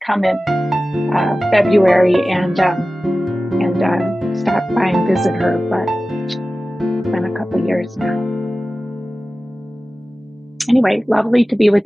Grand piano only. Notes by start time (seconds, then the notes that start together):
0.24 E5
0.47 F5
0.72 A5
1.18 G5
1.41 F5
1.65 E5
1.88 D5
2.14 C#5
2.59 F5
4.00 E5
4.48 F5
4.94 A5
5.15 G5
5.40 F5
5.87 A5
8.01 F5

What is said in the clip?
come in uh, February and um, and uh, stop by and visit her. But been a couple years now. Anyway, lovely to be with